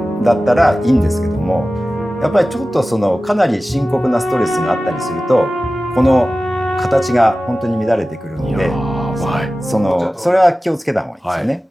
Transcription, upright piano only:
0, 0, Header, 1, 2, 480
1, 0, Start_track
1, 0, Tempo, 1171875
1, 1509, Time_signature, 4, 2, 24, 8
1, 4060, End_track
2, 0, Start_track
2, 0, Title_t, "Upright piano"
2, 0, Program_c, 0, 0
2, 0, Control_c, 0, 64, 127
2, 0, Note_on_c, 0, 52, 33
2, 0, Note_on_c, 0, 56, 35
2, 0, Note_on_c, 0, 58, 31
2, 0, Note_on_c, 0, 61, 30
2, 0, Note_on_c, 0, 63, 42
2, 385, Note_off_c, 0, 56, 0
2, 387, Note_off_c, 0, 58, 0
2, 392, Note_on_c, 0, 56, 29
2, 393, Note_on_c, 0, 58, 29
2, 399, Note_off_c, 0, 61, 0
2, 405, Note_on_c, 0, 61, 34
2, 805, Note_on_c, 0, 64, 30
2, 1040, Note_on_c, 0, 66, 38
2, 1140, Note_off_c, 0, 64, 0
2, 1273, Note_on_c, 0, 68, 42
2, 1418, Note_off_c, 0, 66, 0
2, 1510, Note_off_c, 0, 52, 0
2, 1510, Note_off_c, 0, 56, 0
2, 1511, Note_off_c, 0, 58, 0
2, 1514, Control_c, 0, 64, 0
2, 1516, Note_off_c, 0, 61, 0
2, 1522, Note_off_c, 0, 63, 0
2, 1581, Control_c, 0, 64, 127
2, 1615, Note_off_c, 0, 68, 0
2, 1818, Note_on_c, 0, 51, 36
2, 1831, Note_on_c, 0, 54, 33
2, 1838, Note_on_c, 0, 58, 33
2, 1852, Note_on_c, 0, 61, 36
2, 1866, Note_on_c, 0, 77, 42
2, 3424, Note_off_c, 0, 51, 0
2, 3428, Note_off_c, 0, 58, 0
2, 3430, Note_off_c, 0, 54, 0
2, 3430, Note_on_c, 0, 53, 39
2, 3430, Note_on_c, 0, 56, 30
2, 3433, Note_on_c, 0, 60, 34
2, 3434, Note_on_c, 0, 58, 39
2, 3435, Control_c, 0, 64, 0
2, 3437, Note_on_c, 0, 49, 43
2, 3441, Note_off_c, 0, 61, 0
2, 3447, Note_off_c, 0, 77, 0
2, 3514, Control_c, 0, 64, 127
2, 4060, Note_off_c, 0, 49, 0
2, 4060, Note_off_c, 0, 53, 0
2, 4060, Note_off_c, 0, 56, 0
2, 4060, Note_off_c, 0, 58, 0
2, 4060, Note_off_c, 0, 60, 0
2, 4060, End_track
0, 0, End_of_file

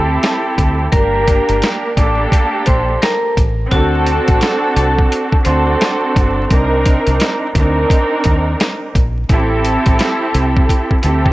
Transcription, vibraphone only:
0, 0, Header, 1, 2, 480
1, 0, Start_track
1, 0, Key_signature, -2, "minor"
1, 0, Tempo, 697674
1, 637, Time_signature, 4, 2, 24, 8
1, 7788, End_track
2, 0, Start_track
2, 0, Title_t, "Vibraphone"
2, 0, Program_c, 0, 11
2, 632, Note_on_c, 0, 70, 101
2, 636, Note_on_c, 0, 82, 76
2, 1087, Note_off_c, 0, 70, 0
2, 1089, Note_off_c, 0, 82, 0
2, 1357, Note_on_c, 0, 74, 74
2, 1363, Note_on_c, 0, 86, 61
2, 1490, Note_off_c, 0, 74, 0
2, 1494, Note_off_c, 0, 86, 0
2, 1830, Note_on_c, 0, 72, 85
2, 1835, Note_on_c, 0, 84, 65
2, 2049, Note_off_c, 0, 72, 0
2, 2052, Note_off_c, 0, 84, 0
2, 2075, Note_on_c, 0, 70, 94
2, 2081, Note_on_c, 0, 82, 66
2, 2292, Note_off_c, 0, 70, 0
2, 2295, Note_off_c, 0, 82, 0
2, 2558, Note_on_c, 0, 66, 104
2, 2564, Note_on_c, 0, 78, 78
2, 3010, Note_off_c, 0, 66, 0
2, 3013, Note_off_c, 0, 78, 0
2, 3281, Note_on_c, 0, 69, 77
2, 3287, Note_on_c, 0, 81, 65
2, 3413, Note_off_c, 0, 69, 0
2, 3416, Note_off_c, 0, 81, 0
2, 3750, Note_on_c, 0, 72, 78
2, 3755, Note_on_c, 0, 84, 62
2, 4446, Note_off_c, 0, 72, 0
2, 4448, Note_off_c, 0, 84, 0
2, 7788, End_track
0, 0, End_of_file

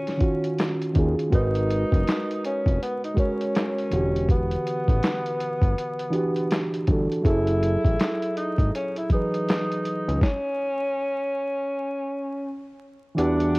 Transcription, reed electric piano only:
0, 0, Header, 1, 2, 480
1, 0, Start_track
1, 0, Tempo, 740741
1, 858, Time_signature, 4, 2, 24, 8
1, 8801, End_track
2, 0, Start_track
2, 0, Title_t, "Reed electric piano"
2, 0, Program_c, 0, 4
2, 0, Control_c, 0, 64, 127
2, 0, Note_on_c, 0, 51, 88
2, 0, Note_on_c, 0, 61, 94
2, 0, Note_on_c, 0, 65, 89
2, 0, Note_on_c, 0, 66, 108
2, 110, Note_off_c, 0, 51, 0
2, 110, Note_on_c, 0, 51, 96
2, 120, Note_off_c, 0, 61, 0
2, 120, Note_on_c, 0, 61, 79
2, 131, Note_off_c, 0, 65, 0
2, 131, Note_on_c, 0, 65, 82
2, 140, Note_off_c, 0, 66, 0
2, 140, Note_on_c, 0, 66, 100
2, 573, Note_off_c, 0, 51, 0
2, 578, Note_off_c, 0, 61, 0
2, 584, Note_off_c, 0, 65, 0
2, 588, Note_off_c, 0, 66, 0
2, 607, Note_on_c, 0, 51, 77
2, 618, Note_on_c, 0, 61, 72
2, 629, Note_on_c, 0, 65, 68
2, 638, Note_on_c, 0, 68, 86
2, 837, Note_off_c, 0, 51, 0
2, 842, Note_off_c, 0, 61, 0
2, 843, Note_on_c, 0, 56, 93
2, 848, Note_off_c, 0, 65, 0
2, 853, Note_off_c, 0, 68, 0
2, 853, Note_on_c, 0, 66, 86
2, 863, Note_on_c, 0, 70, 84
2, 867, Control_c, 0, 64, 0
2, 874, Note_on_c, 0, 71, 96
2, 963, Control_c, 0, 64, 127
2, 1748, Note_off_c, 0, 56, 0
2, 1753, Note_off_c, 0, 66, 0
2, 1758, Note_off_c, 0, 70, 0
2, 1764, Note_off_c, 0, 71, 0
2, 2036, Note_on_c, 0, 56, 77
2, 2048, Note_on_c, 0, 66, 72
2, 2060, Note_on_c, 0, 70, 65
2, 2070, Note_on_c, 0, 73, 82
2, 2527, Note_off_c, 0, 56, 0
2, 2530, Note_on_c, 0, 52, 70
2, 2533, Note_off_c, 0, 66, 0
2, 2539, Note_off_c, 0, 70, 0
2, 2541, Note_on_c, 0, 50, 64
2, 2544, Note_off_c, 0, 73, 0
2, 2546, Control_c, 0, 64, 0
2, 2550, Note_on_c, 0, 66, 67
2, 2562, Note_on_c, 0, 67, 78
2, 2679, Control_c, 0, 64, 127
2, 3432, Note_off_c, 0, 52, 0
2, 3437, Note_off_c, 0, 50, 0
2, 3442, Note_off_c, 0, 66, 0
2, 3448, Note_off_c, 0, 67, 0
2, 3952, Note_on_c, 0, 52, 91
2, 3961, Note_on_c, 0, 62, 81
2, 3972, Note_on_c, 0, 66, 83
2, 3984, Note_on_c, 0, 67, 87
2, 4414, Note_off_c, 0, 52, 0
2, 4418, Note_off_c, 0, 62, 0
2, 4424, Note_off_c, 0, 66, 0
2, 4430, Note_off_c, 0, 67, 0
2, 4454, Note_on_c, 0, 52, 77
2, 4465, Note_on_c, 0, 62, 76
2, 4476, Note_on_c, 0, 66, 68
2, 4487, Note_on_c, 0, 69, 82
2, 4678, Note_on_c, 0, 54, 91
2, 4681, Note_off_c, 0, 52, 0
2, 4686, Note_off_c, 0, 62, 0
2, 4688, Note_on_c, 0, 64, 85
2, 4692, Note_off_c, 0, 66, 0
2, 4697, Note_off_c, 0, 69, 0
2, 4701, Note_on_c, 0, 68, 97
2, 4705, Control_c, 0, 64, 0
2, 4711, Note_on_c, 0, 69, 104
2, 4802, Control_c, 0, 64, 127
2, 5586, Note_off_c, 0, 54, 0
2, 5591, Note_off_c, 0, 64, 0
2, 5597, Note_off_c, 0, 68, 0
2, 5602, Note_off_c, 0, 69, 0
2, 5893, Note_on_c, 0, 54, 76
2, 5902, Note_on_c, 0, 52, 68
2, 5916, Note_on_c, 0, 68, 64
2, 5924, Note_on_c, 0, 71, 80
2, 6569, Note_off_c, 0, 54, 0
2, 6573, Note_off_c, 0, 52, 0
2, 6580, Note_off_c, 0, 68, 0
2, 6584, Note_off_c, 0, 71, 0
2, 6628, Control_c, 0, 64, 0
2, 8520, Note_on_c, 0, 52, 92
2, 8533, Note_on_c, 0, 62, 84
2, 8541, Note_on_c, 0, 66, 83
2, 8551, Note_on_c, 0, 67, 101
2, 8666, Control_c, 0, 64, 127
2, 8801, Note_off_c, 0, 52, 0
2, 8801, Note_off_c, 0, 62, 0
2, 8801, Note_off_c, 0, 66, 0
2, 8801, Note_off_c, 0, 67, 0
2, 8801, End_track
0, 0, End_of_file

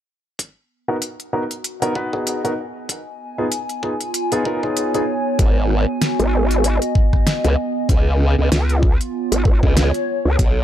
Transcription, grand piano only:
0, 0, Header, 1, 2, 480
1, 0, Start_track
1, 0, Tempo, 625000
1, 302, Time_signature, 4, 2, 24, 8
1, 8165, End_track
2, 0, Start_track
2, 0, Title_t, "Grand piano"
2, 0, Program_c, 0, 0
2, 677, Note_on_c, 0, 63, 67
2, 678, Note_on_c, 0, 59, 73
2, 678, Note_on_c, 0, 66, 69
2, 678, Note_on_c, 0, 70, 84
2, 729, Note_off_c, 0, 63, 0
2, 730, Note_off_c, 0, 59, 0
2, 730, Note_off_c, 0, 66, 0
2, 730, Note_off_c, 0, 70, 0
2, 1020, Note_on_c, 0, 63, 67
2, 1021, Note_on_c, 0, 59, 73
2, 1021, Note_on_c, 0, 66, 67
2, 1021, Note_on_c, 0, 70, 83
2, 1089, Note_off_c, 0, 63, 0
2, 1089, Note_off_c, 0, 70, 0
2, 1090, Note_off_c, 0, 59, 0
2, 1090, Note_off_c, 0, 66, 0
2, 1398, Note_on_c, 0, 59, 89
2, 1398, Note_on_c, 0, 63, 82
2, 1398, Note_on_c, 0, 66, 77
2, 1398, Note_on_c, 0, 70, 100
2, 1481, Note_off_c, 0, 59, 0
2, 1481, Note_off_c, 0, 63, 0
2, 1481, Note_off_c, 0, 66, 0
2, 1481, Note_off_c, 0, 70, 0
2, 1502, Note_on_c, 0, 59, 86
2, 1502, Note_on_c, 0, 71, 95
2, 1503, Note_on_c, 0, 63, 78
2, 1503, Note_on_c, 0, 66, 79
2, 1611, Note_off_c, 0, 59, 0
2, 1611, Note_off_c, 0, 66, 0
2, 1611, Note_off_c, 0, 71, 0
2, 1612, Note_off_c, 0, 63, 0
2, 1637, Note_on_c, 0, 59, 73
2, 1637, Note_on_c, 0, 63, 66
2, 1637, Note_on_c, 0, 66, 66
2, 1637, Note_on_c, 0, 68, 80
2, 1845, Note_off_c, 0, 59, 0
2, 1845, Note_off_c, 0, 63, 0
2, 1845, Note_off_c, 0, 66, 0
2, 1845, Note_off_c, 0, 68, 0
2, 1877, Note_on_c, 0, 59, 77
2, 1877, Note_on_c, 0, 63, 76
2, 1877, Note_on_c, 0, 70, 89
2, 1878, Note_on_c, 0, 66, 73
2, 1930, Note_off_c, 0, 59, 0
2, 1930, Note_off_c, 0, 63, 0
2, 1930, Note_off_c, 0, 66, 0
2, 1930, Note_off_c, 0, 70, 0
2, 2598, Note_on_c, 0, 59, 77
2, 2598, Note_on_c, 0, 63, 72
2, 2598, Note_on_c, 0, 65, 68
2, 2598, Note_on_c, 0, 68, 84
2, 2650, Note_off_c, 0, 59, 0
2, 2650, Note_off_c, 0, 63, 0
2, 2650, Note_off_c, 0, 65, 0
2, 2650, Note_off_c, 0, 68, 0
2, 2941, Note_on_c, 0, 59, 73
2, 2941, Note_on_c, 0, 63, 69
2, 2941, Note_on_c, 0, 65, 68
2, 2941, Note_on_c, 0, 68, 82
2, 3010, Note_off_c, 0, 59, 0
2, 3010, Note_off_c, 0, 63, 0
2, 3010, Note_off_c, 0, 65, 0
2, 3010, Note_off_c, 0, 68, 0
2, 3318, Note_on_c, 0, 59, 88
2, 3318, Note_on_c, 0, 63, 83
2, 3319, Note_on_c, 0, 65, 88
2, 3319, Note_on_c, 0, 68, 97
2, 3401, Note_off_c, 0, 59, 0
2, 3401, Note_off_c, 0, 63, 0
2, 3401, Note_off_c, 0, 65, 0
2, 3401, Note_off_c, 0, 68, 0
2, 3422, Note_on_c, 0, 59, 90
2, 3422, Note_on_c, 0, 63, 82
2, 3422, Note_on_c, 0, 65, 83
2, 3422, Note_on_c, 0, 70, 99
2, 3531, Note_off_c, 0, 59, 0
2, 3531, Note_off_c, 0, 63, 0
2, 3531, Note_off_c, 0, 65, 0
2, 3531, Note_off_c, 0, 70, 0
2, 3557, Note_on_c, 0, 63, 69
2, 3557, Note_on_c, 0, 65, 72
2, 3557, Note_on_c, 0, 68, 83
2, 3558, Note_on_c, 0, 59, 74
2, 3765, Note_off_c, 0, 59, 0
2, 3765, Note_off_c, 0, 63, 0
2, 3765, Note_off_c, 0, 65, 0
2, 3765, Note_off_c, 0, 68, 0
2, 3798, Note_on_c, 0, 63, 79
2, 3798, Note_on_c, 0, 68, 95
2, 3799, Note_on_c, 0, 59, 83
2, 3799, Note_on_c, 0, 65, 78
2, 3850, Note_off_c, 0, 59, 0
2, 3850, Note_off_c, 0, 63, 0
2, 3850, Note_off_c, 0, 65, 0
2, 3850, Note_off_c, 0, 68, 0
2, 8165, End_track
0, 0, End_of_file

